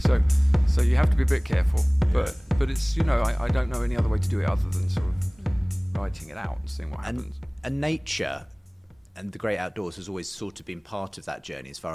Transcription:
<<
  \new Staff \with { instrumentName = "Sub bass" } { \clef bass \time 4/4 \key fis \dorian \tempo 4 = 122 cis,2~ cis,8 r8 cis,4~ | cis,8 r8 gis,,2. | fis,2~ fis,8 r8 fis,4~ | fis,8 r8 cis,2. |
fis,2~ fis,8 r8 fis,4~ | fis,8 r8 cis,4 b,2 | }
  \new DrumStaff \with { instrumentName = "Drums" } \drummode { \time 4/4 bd8 hho8 bd8 hho8 bd8 hho8 bd8 hho8 | bd8 hho8 bd8 hho8 bd8 hho8 bd8 hho8 | bd8 hho8 bd8 hho8 bd8 hho8 bd8 hho8 | bd8 hho8 bd8 hho8 bd8 hho8 bd8 hho8 |
bd8 hho8 bd8 hho8 bd8 hho8 bd8 hho8 | bd8 hho8 bd8 hho8 bd8 hho8 bd8 hho8 | }
>>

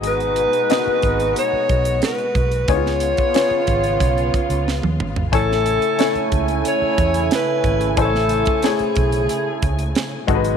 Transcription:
<<
  \new Staff \with { instrumentName = "Alto saxophone" } { \time 4/4 \key a \lydian \tempo 4 = 91 b'2 cis''4 b'4 | cis''2. r4 | a'4. r8 cis''4 b'4 | a'4 gis'2 r4 | }
  \new Staff \with { instrumentName = "Grand piano" } { \time 4/4 \key a \lydian <b fis' gis' dis''>8 r8 <ais b fis' gis' dis''>4. r4. | <b dis' eis' gis' cis''>4 <b eis' gis' cis''>4. r4. | <a e' cis'' gis''>4 <a e' cis'' gis''>4. r4. | <a e' bis' cis'' gis''>4 <a e' gis' cis''>4. r4 <gis dis' fis' a' b'>8 | }
  \new Staff \with { instrumentName = "Trombone section" } { \time 4/4 \key a \lydian <gis b dis'>2.~ <gis b dis'>8 r8 | <b cis' eis'>2.~ <b cis' eis'>8 r8 | <a cis' e'>1~ | <a cis' e'>2. r8 <gis b dis'>8 | }
  \new Staff \with { instrumentName = "String section" } { \clef bass \time 4/4 \key a \lydian <b, gis fis'>1 | <cis b eis'>1 | <cis a gis''>1~ | <cis a gis''>2.~ <cis a gis''>8 <b, fis fis'>8 | }
  \new Staff \with { instrumentName = "Fingered electric bass" } { \clef bass \time 4/4 \key a \lydian gis,,8. r8. gis,,8 r8 b,,8 r8 b,,8 | cis,8. r8. gis,,8 b,,8 r16 cis,8 dis,16 gis,,8 | a,,8. r8. cis,8 r8 e,8 r8 gis,,8 | a,,8. r8. b,,8 r8 cis,8 r8 gis,,8 | }
  \new DrumStaff \with { instrumentName = "Drums" } \drummode { \time 4/4 hh16 hh16 hh16 hh16 <hh sn>8 <hh bd>16 hh16 hh8 <hh bd>16 hh16 <hh sn>16 hh16 <hh bd>16 hh16 | <hh bd>16 sn16 hh16 <hh bd>16 <hh sn>8 <hh bd>16 hh16 <hh bd>16 hh16 <hh bd>16 hh16 sn16 tommh16 toml16 tomfh16 | <hh bd>16 sn16 hh16 hh16 <hh sn>16 hh16 <hh bd>16 hh16 hh8 <hh bd>16 hh16 <hh sn>8 <hh bd>16 hh16 | <hh bd>16 sn16 hh16 <hh bd>16 <hh sn>16 hh16 <hh bd>16 hh16 hh8 <hh bd>16 hh16 <hh sn>8 <hh bd>16 hh16 | }
>>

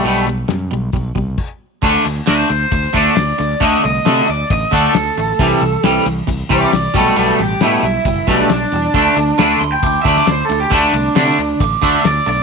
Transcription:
<<
  \new Staff \with { instrumentName = "Glockenspiel" } { \time 4/4 \key d \dorian \tempo 4 = 135 r1 | r1 | r1 | r1 |
r1 | a''4 b''8 c'''8 d'''2~ | d'''2 d'''8 e'''4. | }
  \new Staff \with { instrumentName = "Overdriven electric guitar" } { \time 4/4 \key d \dorian r1 | r4 c''4. d''4. | ees''8 ees''4 d''8 ees''8 a'4.~ | a'4. r4 d''4 a'8~ |
a'8 g'8 e'4. d'8 d'4~ | d'4 \tuplet 3/2 { r4 g''8~ g''8 e''8 d''8 c''8 a'8 g'8 } | d'2 r4 d''8 d''8 | }
  \new Staff \with { instrumentName = "Clean electric guitar" } { \clef bass \time 4/4 \key d \dorian <b, g a>8 <b, g>8 <b, g>8 <b, g>8 <b, g>8 <b, g>8 r4 | <d a d'>8 <d a>8 <d a d'>8 <d a>8 <d a>8 <d a d'>8 <d a>8 <d a>8 | <d a d'>8 <d a>8 <d a d'>8 <d a>8 <d a>8 <d a d'>8 <d a>8 <d a>8 | <c e g>8 <c e>8 <c e g>8 <c e>8 <c e>8 <c e g>8 <c e>8 <b, g a>8 |
<b, g a>8 <b, g>8 <b, g a>8 <b, g>8 <b, g>8 <b, g a>8 <b, g>8 <b, g>8 | <d a d'>8 <d a>8 <d a d'>8 <d a>8 <d a>8 <d a d'>8 <d a>8 <d a>8 | <d a d'>8 <d a>8 <d a d'>8 a8 <d a>8 <d a d'>8 <d a>8 <d a>8 | }
  \new Staff \with { instrumentName = "Fingered electric bass" } { \clef bass \time 4/4 \key d \dorian b,,4 fis,8 b,,8 b,,8 c,8 r4 | d,8 d,8 d,8 d,8 d,8 d,8 d,8 d,8 | d,8 c,8 c8 d,8 a,,8 d,8 d,8 a,,8 | c,8 c,8 c,8 c,8 c,8 c,8 c,8 b,,8 |
b,,8 a,,8 a,8 b,,8 fis,,8 b,,8 b,,8 e,8 | d,8 d,8 d,8 d,8 d,8 d,8 d,8 d,8 | d,8 c,8 c8 d,8 a,,8 d,8 d,8 b,,8 | }
  \new DrumStaff \with { instrumentName = "Drums" } \drummode { \time 4/4 hho8 hho8 <hho sn>8 hho8 <hho bd>8 <hho bd>8 <cymc bd>4 | <cymc bd>8 cymr8 <cymr sn>8 cymr8 <bd cymr>8 <bd cymr>8 <cymr sn>8 cymr8 | <bd cymr>8 cymr8 <cymr sn>8 cymr8 <bd cymr>8 <bd cymr>8 <cymr sn>8 cymr8 | <bd cymr>8 cymr8 <cymr sn>8 cymr8 <bd cymr>8 <bd cymr>8 <cymr sn>8 <bd cymr>8 |
cymr8 cymr8 <cymr sn>8 cymr8 <bd cymr>8 <bd cymr>8 <cymr sn>8 cymr8 | <bd cymr>8 cymr8 <cymr sn>8 cymr8 <bd cymr>8 <bd cymr>16 sn16 <cymr sn>8 cymr8 | <bd cymr>8 cymr8 <cymr sn>8 cymr8 <bd cymr>8 <bd cymr>8 <cymr sn>8 cymr8 | }
>>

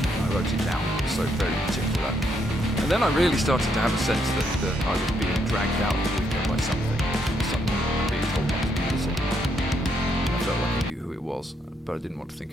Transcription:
<<
  \new Staff \with { instrumentName = "Distorted electric guitar" } { \clef bass \time 4/4 \key d \phrygian \tempo 4 = 110 <d, a,>16 <d, a,>16 <d, a,>16 <d, a,>16 <d, a,>16 <gis, ees gis>8 <f, c>16 <d, a,>16 <d, a,>16 <ees, bes,>16 <g, d>16 <d, a,>16 <d, a,>16 <f, c>16 <d, a,>16 | <d, a,>16 <d, a,>16 <d, a,>16 <d, a,>16 <d, a,>16 <gis, ees gis>8 <f, c>16 <d, a,>16 <d, a,>16 <ees, bes,>16 <a, e a>8 <c g c'>8. | <d, a,>16 <d, a,>8 <f, c f>8 <d, a,>16 <d, a,>16 <d, a,>16 <ees, bes, ees>8. <g, d g>8 <d, a,>16 <d, a,>16 <d, a,>16 | <d, a,>16 <d, a,>8 <f, c f>8 <d, a,>16 <d, a,>16 <d, a,>16 <ees, bes, ees>8. <g, d g>8 <d, a,>16 <d, a,>16 <d, a,>16 |
<f, c>16 <f, c>8 <g, d g>8 <f, c>16 <f, c>16 <f, c>16 <f, c f>8. <bes, f>16 <bes, f bes>8. <f, c>16 | }
  \new Staff \with { instrumentName = "Distorted electric guitar" } { \clef bass \time 4/4 \key d \phrygian <d, a,>16 <d, a,>16 <d, a,>16 <d, a,>16 <d, a,>16 <gis, ees gis>8 <f, c>16 <d, a,>16 <d, a,>16 <ees, bes,>16 <g, d>16 <d, a,>16 <d, a,>16 <f, c>16 <d, a,>16 | <d, a,>16 <d, a,>16 <d, a,>16 <d, a,>16 <d, a,>16 <gis, ees gis>8 <f, c>16 <d, a,>16 <d, a,>16 <ees, bes,>16 <a, e a>8 <c g c'>8. | <d, a,>16 <d, a,>8 <f, c f>8 <d, a,>16 <d, a,>16 <d, a,>16 <ees, bes, ees>8. <g, d g>8 <d, a,>16 <d, a,>16 <d, a,>16 | <d, a,>16 <d, a,>8 <f, c f>8 <d, a,>16 <d, a,>16 <d, a,>16 <ees, bes, ees>8. <g, d g>8 <d, a,>16 <d, a,>16 <d, a,>16 |
<f, c>16 <f, c>8 <g, d g>8 <f, c>16 <f, c>16 <f, c>16 <f, c f>8. <bes, f>16 <bes, f bes>8. <f, c>16 | }
  \new Staff \with { instrumentName = "Overdriven electric guitar" } { \clef bass \time 4/4 \key d \phrygian <d, a,>16 <d, a,>16 <d, a,>16 <d, a,>16 <d, a,>16 <gis, ees gis>8 <f, c>16 <d, a,>16 <d, a,>16 <ees, bes,>16 <g, d>16 <d, a,>16 <d, a,>16 <f, c>16 <d, a,>16 | <d, a,>16 <d, a,>16 <d, a,>16 <d, a,>16 <d, a,>16 <gis, ees gis>8 <f, c>16 <d, a,>16 <d, a,>16 <ees, bes,>16 <a, e a>8 <c g c'>8. | <d, a,>16 <d, a,>8 <f, c f>8 <d, a,>16 <d, a,>16 <d, a,>16 <ees, bes, ees>8. <g, d g>8 <d, a,>16 <d, a,>16 <d, a,>16 | <d, a,>16 <d, a,>8 <f, c f>8 <d, a,>16 <d, a,>16 <d, a,>16 <ees, bes, ees>8. <g, d g>8 <d, a,>16 <d, a,>16 <d, a,>16 |
<f, c>16 <f, c>8 <g, d g>8 <f, c>16 <f, c>16 <f, c>16 <f, c f>8. <bes, f>16 <bes, f bes>8. <f, c>16 | }
  \new Staff \with { instrumentName = "Fingered electric bass" } { \clef bass \time 4/4 \key d \phrygian d,,16 d,,16 d,,16 d,,16 d,,16 gis,,8 f,,16 d,,16 d,,16 ees,,16 g,,16 d,,16 d,,16 f,,16 d,,16 | d,,16 d,,16 d,,16 d,,16 d,,16 gis,,8 f,,16 d,,16 d,,16 ees,,16 a,,8 c,8. | d,,16 d,,8 f,,8 d,,16 d,,16 d,,16 ees,,8. g,,8 d,,16 d,,16 d,,16 | d,,16 d,,8 f,,8 d,,16 d,,16 d,,16 ees,,8. g,,8 d,,16 d,,16 d,,16 |
f,,16 f,,8 g,,8 f,,16 f,,16 f,,16 f,,8. bes,,16 bes,,8. f,,16 | }
  \new DrumStaff \with { instrumentName = "Drums" } \drummode { \time 4/4 <hho bd>4 <hho sn>16 bd8 bd16 hho8 bd8 <hho sn>8 bd8 | <hho bd>4 <hho sn>16 bd8. sn8 sn8 sn16 sn16 sn16 sn16 | <cymc bd>16 bd8 bd16 <cymc sn>16 bd16 bd16 bd16 <cymc bd>8. bd16 <cymc sn>16 bd16 bd16 bd16 | <cymc bd>16 bd8 bd16 <cymc sn>16 bd16 bd16 bd16 <cymc bd>8. bd16 <cymc sn>16 bd16 bd16 bd16 |
<cymc bd>16 bd8 bd16 <cymc sn>16 bd16 bd16 bd16 <cymc bd>8. bd16 <cymc sn>8. bd16 | }
>>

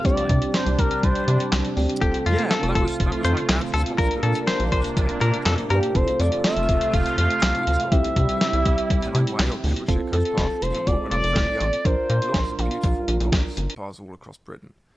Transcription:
<<
  \new Staff \with { instrumentName = "Analog synth lead" } { \time 4/4 \key f \major \tempo 4 = 122 d''4 c''8 bes'8 c''4. r8 | r1 | r2. r8 g'8 | c''8 d''8 e''4 f''8 f''8 f''4 |
e''2. r4 | r8 a'4 c''8 d''8 d''4. | c''4. f'2 r8 | }
  \new Staff \with { instrumentName = "Clean electric guitar" } { \time 4/4 \key f \major r1 | g'8 f'8 a'8 a'16 r8. c''16 r8. a'16 r16 | bes'8 a'8 c''8 c''16 r8. bes'8 a'16 r16 bes'16 r16 | r1 |
r1 | r1 | r1 | }
  \new Staff \with { instrumentName = "Synth keys" } { \time 4/4 \key f \major <c' d' g'>2.~ <c' d' g'>8 <c' d' g'>8 | <c' f' a'>2~ <c' f' a'>8 <c' f' a'>4. | <d' f' bes'>1 | <c' f' a'>1 |
<c' e' g'>1 | <c' f' a'>1 | <d' f' bes'>1 | }
  \new Staff \with { instrumentName = "Analog synth pad" } { \time 4/4 \key f \major << { <g d'>1 | <a f'>1 | <bes d'>1 | <a f'>1 |
<g e'>1 | r1 | r1 | } \\ { c1~ | c1 | c1 | c1~ |
c1 | r1 | r1 | } >> }
  \new Staff \with { instrumentName = "Analog synth bass" } { \clef bass \time 4/4 \key f \major c,16 r16 c16 r8 c,16 c,16 r16 c,16 r16 c16 r16 c,16 r16 d,16 r16 | f,,16 r16 f,16 r8 f,,16 f,,16 r16 f,,16 r16 f,16 r16 c,16 r16 d,16 r16 | bes,,16 r16 bes,16 r8 bes,,16 bes,,16 r16 bes,,16 r16 bes,16 r16 f,16 r16 g,16 r16 | f,,16 r16 f,16 r8 f,,16 f,,16 r16 f,,16 r16 f,16 r16 c,16 r16 d,16 r16 |
c,16 r16 c16 r8 c,16 c,16 r16 c,16 r16 c16 r16 c,16 r16 d,16 r16 | f,,16 r16 f,16 r16 f,,16 r16 f,,16 r16 f,,16 r16 f,,16 f,,16 f,,16 r16 a,,16 r16 | bes,,16 r16 bes,16 r16 bes,,16 r16 bes,,16 r16 bes,,16 r16 bes,,16 bes,,16 bes,,16 r16 g,,16 r16 | }
  \new DrumStaff \with { instrumentName = "Drums" } \drummode { \time 4/4 <hh bd>16 hh16 <hh bd>16 hh16 <hh sn>16 hh16 <hh bd>16 hh16 <hh bd>16 hh16 hh16 hh16 <hc hh sn>16 hh16 hho16 hh16 | <hh bd>16 hh16 hh16 hh16 <hh sn>16 hh16 <hh bd>16 hh16 <hh bd>16 hh16 hh16 hh16 <hc hh sn>16 hh16 hh16 hh16 | <hh bd>16 hh16 hh16 hh16 <hh sn>16 hh16 <hh bd>16 hh16 <hh bd>16 hh16 hh16 hh16 <hc hh sn>16 hh16 hh16 hh16 | <hh bd>16 hh16 hh16 hh16 <hh sn>16 hh16 <hh bd>16 hh16 <hh bd>16 hh16 hh16 hh16 <hc hh sn>16 hh16 hh16 hh16 |
<hh bd>16 hh16 <hh bd>16 hh16 <hh sn>16 hh16 <hh bd>16 hh16 <hh bd>16 hh16 hh16 hh16 <hc hh sn>16 hh16 hho16 hh16 | <hh bd>8 hh16 hh16 <hh bd sn>8 hh16 hh16 <hh bd>8 hh16 hh16 <hh bd sn>8 hh16 hh16 | <hh bd>8 hh16 hh16 <hh bd sn>8 hh16 hh16 <hh bd>8 hh16 hh16 <hh bd sn>8 hh16 hh16 | }
>>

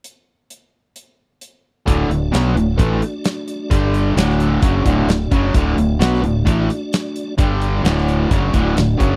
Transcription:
<<
  \new Staff \with { instrumentName = "Tonewheel organ" } { \time 4/4 \key d \major \tempo 4 = 131 r1 | <a d' fis' d''>1 | <d' g' d''>4 <a d' fis' d''>2.~ | <a d' fis' d''>1 |
<d' g' d''>4 <a d' fis' d''>2. | }
  \new Staff \with { instrumentName = "Distorted electric guitar" } { \clef bass \time 4/4 \key d \major r1 | <d, a, d>8 <d, a,>8 <b, fis b>8 <d, a,>8 <a, e a>8 r4. | <g, d g>4 <d, a, d>4 <fis, cis fis>8 <d, a, d>8 <d, a,>8 <fis, cis fis>8 | <d, a, d>8 <d, a,>8 <b, fis b>8 <d, a,>8 <a, e a>8 r4. |
<g, d g>4 <d, a, d>4 <fis, cis fis>8 <d, a, d>8 <d, a,>8 <fis, cis fis>8 | }
  \new Staff \with { instrumentName = "Fingered electric bass" } { \clef bass \time 4/4 \key d \major r1 | d,,8 d,,8 b,,8 d,,8 a,,8 r4. | g,,4 d,,4 fis,,8 d,,8 d,,8 fis,,8 | d,,8 d,,8 b,,8 d,,8 a,,8 r4. |
g,,4 d,,4 fis,,8 d,,8 d,,8 fis,,8 | }
  \new DrumStaff \with { instrumentName = "Drums" } \drummode { \time 4/4 hh4 hh4 hh4 hh4 | <hh bd>8 hh8 <hh sn>8 hh8 <hh bd>8 hh8 <hh sn>8 hh8 | <hh bd>8 hh8 <hh sn>8 hh8 <hh bd>8 <hh bd>8 <hh sn>8 <hh bd>8 | <hh bd>8 hh8 <hh sn>16 sn16 hh8 <hh bd>8 hh8 <hh sn>8 hh8 |
<hh bd>8 hh8 <hh sn>16 sn16 hh8 <hh bd>8 <hh bd>8 <hh sn>8 <hh bd>8 | }
>>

